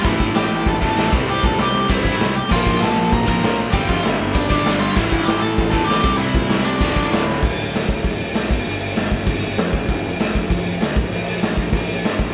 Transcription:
0.02 A1 A2 E3 A3 E4 E5, kick, open hi-hat
0.20 G2, kick
0.35 A1 G4 G5, snare, open hi-hat
0.52 A1
0.66 A1 A4 A5, kick, open hi-hat
0.81 E2 A2 E3 A3 A4 A5, kick
0.96 A1 A2 E3 A3, snare, open hi-hat
1.11 C2 C3 G3 C4, kick
1.28 C2 G4 G5, open hi-hat
1.43 A#2 A4 A5, kick
1.58 C2 G4 G5, snare, open hi-hat
1.74 C2
1.89 C2 C3 G3 C4 E4 E5, kick, open hi-hat
2.04 G2 C3 G3 C4 E4 E5, kick
2.20 C2, snare, open hi-hat
2.35 G4 G5
2.49 A#1 A#2 F3 A#3 F4 F5, kick, crash
2.67 G2, kick
2.81 A#1 A4 A5, snare, open hi-hat
2.96 A#1
3.12 A#1 A#4 A#5, kick, open hi-hat
3.26 F2 A#2 F3 A#3 A#4 A#5, kick
3.41 A#1 A#2 F3 A#3, snare, open hi-hat
3.71 G1 G2 D3 G3 G4 G5, kick, open hi-hat
3.88 F2 F4 F5, kick
4.03 G1 E4 E5, snare, open hi-hat
4.21 G1
4.34 G1 D4 D5, kick, open hi-hat
4.49 D2 D3 G3 D4 D5, kick
4.53 G2
4.65 G1 G2 D3 G3, snare, open hi-hat
4.80 F4 F5
4.96 A1 A2 E3 A3 E4 E5, kick, open hi-hat
5.12 G2, kick
5.25 A1 G4 G5, snare, open hi-hat
5.39 A1 A4 A5
5.58 A1, kick, open hi-hat
5.71 E2 A2 E3 A3 A4 A5, kick
5.84 A1 A2 G4 G5
5.88 E3 A3, snare, open hi-hat
6.03 C2 C3 G3 C4, kick
6.17 C2 E4 E5, open hi-hat
6.34 A#2, kick
6.49 C2, snare, open hi-hat
6.64 C2 D4 D5
6.79 D1 D2 A2 D3, kick, open hi-hat
6.96 A1, kick
7.12 D1, snare, open hi-hat
7.29 snare
7.42 D1, kick, crash
7.59 crash
7.74 D1, snare, crash
7.88 D1, kick, crash
8.04 D1, kick, crash
8.20 crash
8.34 C2, snare, crash
8.51 G1, kick, crash
8.66 G1, crash
8.81 crash
8.96 G1, snare, crash
9.11 G1, kick, crash
9.26 G1, kick, crash
9.43 crash
9.57 F2, snare, crash
9.73 E1, kick, crash
9.89 F1, kick, crash
10.05 crash
10.19 F1, snare, crash
10.35 F1, kick, crash
10.50 F1, kick, crash
10.66 crash
10.80 D2, snare, crash
10.96 A#1, kick, crash
11.11 A#1, crash
11.27 crash
11.42 A#1, snare, crash
11.57 A#1, kick, crash
11.72 A#1, kick, crash
11.88 crash
12.04 G2, snare, crash
12.19 A#1, kick, crash

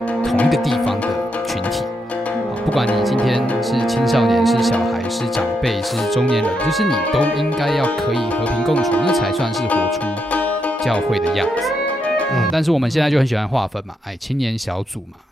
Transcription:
Already playing: A#2 A#3
0.08 A#2 F3
0.24 A#2 F3
0.30 B3
0.39 A#2 F3
0.48 A#3
0.69 A#2 F3 B3
0.86 A#2 F3 A#3
1.02 A#2 F3
1.33 A#2 F3
1.49 A#2 F3
1.64 A#2 F3
2.10 A#2 F3
2.26 A#2 F3
2.34 A#3
2.40 G#3
2.56 A#2 F3
2.72 A#2 F3
2.87 A#2 F3
3.19 A#2 F3
3.34 A#2 F3
3.49 A#2 F3
3.65 A#3
3.80 A#2 F3
3.96 A#2 F3
4.11 A#2 F3
4.58 A#2 F3
4.73 A#2 F3
5.04 A#2 F3
5.20 A#2 F3
5.35 A#2 F3
5.66 A#2 F3
5.82 A#2 F3
5.97 G#3 D#4 G#4
6.28 G#3 D#4
6.42 G#3 D#4 A#4
6.56 G#3 C#5
6.61 D#4
6.90 G#3 D#4
7.03 G#3 D#4 D#5
7.21 G#3 D#4
7.33 G#4
7.52 G#3 D#4
7.64 G#3 A#4
7.68 D#4
7.81 G#3 D#4 A#4
7.94 G#4
8.12 G#3 F4
8.16 D#4
8.31 G#3 D#4
8.46 G#3 D#4
8.76 G#3 D#4
8.91 G#3 D#4
9.07 G#3 D#4
9.38 G#3 D#4
9.54 G#3 D#4
9.70 G#3 D#4
10.01 G#3 D#4
10.17 G#3 D#4
10.31 G#3 D#4
10.63 G#3 D#4
10.79 G#3 D#4
10.94 C#3 G#3 G#4
11.26 C#3 G#3
11.40 C#3 G#3 A#4
11.54 C#3 G#3 C#5
11.88 C#3 G#3
12.03 C#3 G#3 D#5
12.18 C#3 G#3 C#5

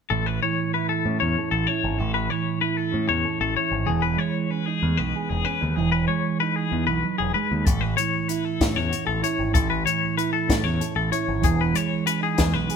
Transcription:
0.10 A1 A2 A4
0.26 B4
0.43 E3 C#5
0.74 E4 B4
0.89 A4
1.06 A2 C#4
1.20 E2 C#5
1.38 A4
1.51 A1 A4
1.67 E4 C#5
1.84 G#1
1.98 A1 A2 A4
2.14 B4
2.30 E3 C#5
2.61 E4 B4
2.77 A4
2.92 A2 C#4
3.09 E2 C#5
3.25 A4
3.41 A1 A4
3.57 E4 C#5
3.72 G#1
3.86 E1 E3 G#4
4.02 B4
4.17 G#3 C#5
4.50 C#4 B4
4.66 D#4 G#4
4.83 E2 A3
4.97 B1 B3 B4
5.16 G#4
5.29 E1 G#4
5.45 C#4 B4
5.61 D#2 D#4
5.76 E1 E3 G#4
5.92 B4
6.08 G#3 C#5
6.40 D#4 B4
6.56 G#4
6.71 E2 E3
6.87 B1 B4
7.03 F#3
7.18 E1 G#4
7.34 G#3 B4
7.52 D#2
7.65 A1 A2 A4, kick, closed hi-hat
7.81 B4
7.97 E3 C#5, closed hi-hat
8.28 E4 B4, closed hi-hat
8.45 A4
8.61 A2 C#4, kick, snare, closed hi-hat
8.76 E2 C#5
8.90 F#4, closed hi-hat
9.05 A1 A4
9.22 E4 C#5, closed hi-hat
9.39 G#1
9.53 A1 A2 A4, kick, closed hi-hat
9.70 B4
9.85 E3 C#5, closed hi-hat
10.17 E4 B4, closed hi-hat
10.33 A4
10.48 A2 C#4, kick, snare, closed hi-hat
10.64 E2 C#5
10.81 A4, closed hi-hat
10.96 A1 A4
11.11 E4 C#5, closed hi-hat
11.28 G#1
11.41 E1 E3 G#4, kick, closed hi-hat
11.61 B4
11.73 G#3 C#5, closed hi-hat
12.06 C#4 B4, closed hi-hat
12.21 D#4 G#4
12.38 E2 A3, kick, snare, closed hi-hat
12.54 B1 B3 B4
12.70 G#4, closed hi-hat

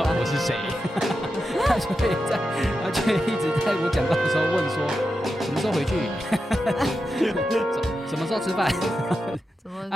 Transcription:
0.04 A#1 A#2 G#3 A#3 C#4 F4 G#4 A#4 C5, kick, ride
0.36 ride
0.70 ride
1.00 A#3 C#4 F4 G#4 A4, snare, clap, ride
1.09 A#4
1.34 A#4 D#5, ride
1.52 C5 F5
1.66 D#5 G#5, kick, ride
1.84 F5 C6
1.98 A#1 A#2 D#3 F#3 A#3 C#4 D#4 F4 F#4 G#4 C#5 F5, kick, ride
2.31 ride
2.63 kick, ride
2.96 A#3 C#4 D#4 F#4 G#4 A#4 F5, snare, clap, ride
3.28 ride
3.61 ride
3.92 G#1 G#2 F#3 A#3 B3 D#4 F#4 G#4 C5 F5, kick, ride
3.98 C4
4.25 ride
4.58 ride
4.90 A#3 F#4 G#4 B4 F5, snare, clap
4.98 C5
5.24 snare
5.40 snare
5.56 snare
5.72 snare
5.87 C#3 F3 G#3 C#4 F4 G#4, kick, crash
6.20 closed hi-hat
6.53 B4, kick, closed hi-hat
6.85 C#3 F3 B3 C#4 G#4, snare, closed hi-hat
7.18 closed hi-hat
7.36 C#5
7.51 A#4, closed hi-hat
7.83 C#3 F#3 A#3 C#4 F#4 A#4, kick, closed hi-hat
8.16 snare, closed hi-hat
8.35 F4
8.49 F#4, closed hi-hat
8.81 A#2 F3 G#3 A#3 D4 F4 G#4 A#4, snare, closed hi-hat
9.14 closed hi-hat

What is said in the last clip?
我是谁。他就会在，他就一直在我讲到的时候问说，什么时候回去？什什么时候吃饭？怎么可爱？